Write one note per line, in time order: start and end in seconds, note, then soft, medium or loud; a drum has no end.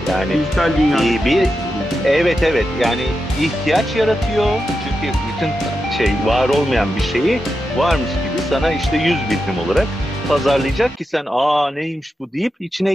0.00 0.32 F2 medium
0.00 0.30 C3 loud
0.00 0.30 F3 loud
0.00 0.75 F3 medium
0.00 0.75 C4 loud
0.00 3.27 C4 medium
0.00 0.76 F4 loud
0.00 3.27 F4 medium
0.00 0.75 A4 loud
0.00 3.27 A4 medium
0.06 0.25 C2 loud
0.06 0.51 F3 medium
0.06 0.52 C4 loud
0.06 0.53 F4 loud
0.06 0.54 A4 loud
0.06 0.30 C5 medium
0.06 snare loud
0.06 ride bell medium
0.30 0.47 F1 medium
0.30 1.44 F2 medium
0.30 1.45 C3 medium
0.30 1.44 F3 medium
0.30 0.53 D5 medium
0.52 0.88 F1 medium
0.52 0.98 F3 medium
0.52 0.77 C4 medium
0.52 0.76 F4 medium
0.52 0.74 A4 medium
0.52 0.78 D5 loud
0.52 kick loud
0.52 ride bell medium
0.75 0.97 F3 medium
0.75 0.99 C4 medium
0.75 1.00 F4 medium
0.75 1.01 A4 medium
0.75 1.19 G5 loud
0.75 kick medium
0.88 snare soft
0.98 1.17 C2 medium
0.98 1.43 F3 medium
0.98 1.23 C4 medium
0.98 1.22 F4 medium
0.98 1.20 A4 medium
0.98 snare loud
0.98 ride bell medium
1.11 snare soft
1.21 1.40 F1 medium
1.21 1.44 C4 medium
1.21 1.45 F4 medium
1.21 1.46 A4 medium
1.21 1.82 F5 loud
1.21 kick medium
1.44 1.63 F1 loud
1.44 2.13 F2 medium
1.44 2.13 C3 medium
1.44 1.90 F3 loud
1.44 2.12 F3 medium
1.44 1.91 C4 medium
1.44 1.92 F4 loud
1.44 1.93 A4 loud
1.44 kick loud
1.44 ride bell medium
1.57 snare soft
1.69 1.86 F1 medium
1.81 2.14 D5 medium
1.91 2.08 F1 medium
1.91 2.36 F3 medium
1.91 2.37 C4 medium
1.91 2.38 F4 loud
1.91 2.39 A4 medium
1.91 snare loud
1.91 ride bell medium
2.14 2.32 C2 medium
2.14 3.29 F2 medium
2.14 3.29 C3 medium
2.14 3.28 F3 medium
2.14 2.57 C5 medium
2.37 2.55 F1 medium
2.37 2.82 F3 medium
2.37 2.61 C4 medium
2.37 2.60 F4 medium
2.37 2.59 A4 medium
2.37 kick loud
2.37 ride bell medium
2.60 2.78 F1 medium
2.60 2.82 F3 medium
2.60 2.83 C4 medium
2.60 2.84 F4 medium
2.60 2.85 A4 medium
2.60 2.82 A4 medium
2.60 kick medium
2.83 3.01 F1 medium
2.83 3.28 F3 medium
2.83 3.08 C4 medium
2.83 3.07 F4 medium
2.83 3.16 A4 medium
2.83 3.05 A4 medium
2.83 snare loud
2.83 ride bell medium
2.97 snare soft
3.06 3.25 F1 medium
3.06 3.30 C4 medium
3.06 3.29 F4 medium
3.06 3.28 A4 medium
3.06 kick medium
3.29 3.48 G1 loud
3.29 3.74 G2 medium
3.29 4.01 G2 loud
3.29 3.75 D3 loud
3.29 3.98 D3 loud
3.29 3.76 G3 loud
3.29 3.98 G3 loud
3.29 3.76 A#3 loud
3.29 3.77 D4 loud
3.29 6.96 D4 medium
3.29 6.97 G4 medium
3.29 3.77 A#4 loud
3.29 6.97 A#4 medium
3.29 kick loud
3.29 crash loud
3.43 snare soft
3.53 3.71 G1 medium
3.53 3.76 D5 medium
3.75 3.94 D2 medium
3.75 4.45 G2 medium
3.75 4.45 D3 medium
3.75 4.20 G3 medium
3.75 4.21 A#3 medium
3.75 4.22 D4 loud
3.75 4.23 A#4 loud
3.75 4.00 C5 medium
3.75 snare loud
3.75 ride bell medium
3.99 4.17 G1 medium
3.99 5.13 G2 medium
3.99 5.14 D3 medium
3.99 5.13 G3 medium
3.99 4.24 D5 medium
4.21 4.57 G1 loud
4.21 4.45 G3 medium
4.21 4.44 A#3 medium
4.21 4.43 D4 medium
4.21 4.42 A#4 medium
4.21 4.46 F5 loud
4.21 kick loud
4.21 ride bell medium
4.44 4.67 G2 medium
4.44 4.67 D3 medium
4.44 4.66 G3 medium
4.44 4.67 A#3 medium
4.44 4.68 D4 medium
4.44 4.69 A#4 medium
4.44 5.17 G5 loud
4.44 kick medium
4.58 snare soft
4.67 4.86 D2 loud
4.67 5.13 G2 medium
4.67 5.13 D3 medium
4.67 4.92 G3 medium
4.67 4.91 A#3 medium
4.67 4.90 D4 medium
4.67 4.89 A#4 medium
4.67 snare loud
4.67 ride bell medium
4.81 snare soft
4.90 5.09 G1 loud
4.90 5.14 G3 medium
4.90 5.14 A#3 medium
4.90 5.15 D4 medium
4.90 5.15 A#4 medium
4.90 kick medium
5.13 5.32 G1 loud
5.13 5.59 G2 loud
5.13 5.82 G2 medium
5.13 5.60 D3 loud
5.13 5.83 D3 loud
5.13 5.60 G3 loud
5.13 5.82 G3 loud
5.13 5.60 A#3 medium
5.13 5.61 D4 loud
5.13 5.61 A#4 loud
5.13 5.36 A#5 loud
5.13 kick loud
5.13 ride bell medium
5.26 snare soft
5.38 5.55 G1 medium
5.38 5.81 F5 loud
5.60 5.78 G1 medium
5.60 6.30 G2 medium
5.60 6.30 D3 medium
5.60 6.05 G3 medium
5.60 6.06 A#3 medium
5.60 6.07 D4 loud
5.60 6.08 A#4 loud
5.60 snare loud
5.60 ride bell medium
5.84 6.02 D2 loud
5.84 6.99 G2 medium
5.84 6.98 D3 medium
5.84 6.98 G3 medium
5.84 6.72 G5 medium
6.06 6.24 G1 medium
6.06 6.31 G3 medium
6.06 6.31 A#3 medium
6.06 6.30 D4 medium
6.06 6.29 A#4 medium
6.06 kick loud
6.06 ride bell medium
6.30 6.47 G1 medium
6.30 6.52 G2 medium
6.30 6.53 D3 medium
6.30 6.52 G3 medium
6.30 6.53 A#3 medium
6.30 6.54 D4 medium
6.30 6.54 A#4 medium
6.30 kick medium
6.53 6.70 G1 loud
6.53 6.98 G2 medium
6.53 6.99 D3 medium
6.53 6.77 G3 medium
6.53 6.76 A#3 medium
6.53 6.75 D4 medium
6.53 6.74 A#4 loud
6.53 snare loud
6.53 ride bell medium
6.75 6.94 G2 loud
6.75 6.98 G3 medium
6.75 6.99 A#3 medium
6.75 6.98 D4 medium
6.75 6.98 A#4 medium
6.75 kick medium
6.98 7.17 F1 loud
6.98 7.67 F2 medium
6.98 7.68 C3 loud
6.98 7.43 F3 medium
6.98 7.67 F3 medium
6.98 7.44 C4 loud
6.98 8.83 C4 medium
6.98 7.45 F4 medium
6.98 8.83 F4 medium
6.98 7.43 A4 medium
6.98 7.46 A4 loud
6.98 8.83 A4 medium
6.98 kick loud
6.98 ride bell medium
7.24 7.41 F1 medium
7.44 7.63 C2 loud
7.44 7.89 F3 medium
7.44 7.90 C4 loud
7.44 7.92 F4 loud
7.44 7.92 A4 loud
7.44 7.70 C5 medium
7.44 snare loud
7.44 ride bell medium
7.69 7.86 F1 medium
7.69 8.84 F2 medium
7.69 8.84 C3 medium
7.69 8.83 F3 medium
7.69 8.15 D5 loud
7.91 8.27 F1 loud
7.91 8.36 F3 medium
7.91 8.15 C4 medium
7.91 8.14 F4 medium
7.91 8.13 A4 medium
7.91 kick loud
7.91 ride bell medium
8.14 8.38 F3 medium
8.14 8.37 C4 medium
8.14 8.38 F4 medium
8.14 8.38 A4 medium
8.14 8.59 D5 loud
8.14 kick medium
8.37 8.56 C2 loud
8.37 8.83 F3 medium
8.37 8.62 C4 medium
8.37 8.60 F4 medium
8.37 8.59 A4 medium
8.37 snare loud
8.37 ride bell medium
8.51 snare soft
8.61 8.79 F1 loud
8.61 8.84 C4 medium
8.61 8.83 F4 medium
8.61 8.83 A4 medium
8.61 8.86 G5 loud
8.61 kick medium
8.83 9.01 G1 loud
8.83 9.29 G2 medium
8.83 9.52 G2 loud
8.83 9.29 D3 medium
8.83 9.53 D3 loud
8.83 9.30 G3 medium
8.83 9.52 G3 medium
8.83 9.31 A#3 loud
8.83 9.31 D4 loud
8.83 10.69 D4 medium
8.83 10.69 G4 medium
8.83 9.32 G4 loud
8.83 10.69 A#4 medium
8.83 9.99 A#4 loud
8.83 9.07 F5 loud
8.83 kick loud
8.83 ride bell medium
9.08 9.25 G1 medium
9.08 9.52 G5 loud
9.30 9.48 G1 medium
9.30 10.00 G2 medium
9.30 10.00 D3 medium
9.30 9.76 G3 medium
9.30 9.76 A#3 loud
9.30 9.77 D4 loud
9.30 9.78 G4 loud
9.30 snare loud
9.30 ride bell medium
9.53 9.72 D2 medium
9.53 10.69 G2 medium
9.53 10.69 D3 medium
9.53 10.68 G3 medium
9.77 9.95 G1 medium
9.77 10.01 G3 medium
9.77 10.01 A#3 medium
9.77 10.00 D4 medium
9.77 9.99 G4 medium
9.77 kick loud
9.77 ride bell medium
10.00 10.18 G1 medium
10.00 10.22 G2 medium
10.00 10.23 D3 medium
10.00 10.22 G3 medium
10.00 10.23 A#3 medium
10.00 10.24 D4 medium
10.00 10.25 G4 medium
10.00 10.22 A#4 medium
10.00 kick medium
10.12 snare soft
10.23 10.42 G1 medium
10.23 10.68 G2 medium
10.23 10.69 D3 medium
10.23 10.48 G3 medium
10.23 10.47 A#3 medium
10.23 10.46 D4 medium
10.23 10.45 G4 medium
10.23 10.70 A#4 medium
10.23 snare medium
10.35 snare medium
10.46 10.70 B1 medium
10.46 10.69 G3 medium
10.46 10.69 A#3 medium
10.46 10.69 D4 medium
10.46 10.68 G4 medium
10.46 snare medium
10.59 snare medium
10.68 10.85 C2 medium
10.68 10.96 C3 medium
10.68 10.96 E3 medium
10.68 10.96 G3 medium
10.68 10.96 C4 medium
10.68 10.96 E4 medium
10.68 10.96 G4 medium
10.68 kick loud
10.68 closed hi-hat medium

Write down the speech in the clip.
Yani Dijital dünyada. İyi bir- evet evet yani ihtiyaç yaratıyor. Çünkü bütün şey var olmayan bir şeyi varmış gibi sana işte 100 birim olarak pazarlayacak ki sen aa neymiş bu deyip içine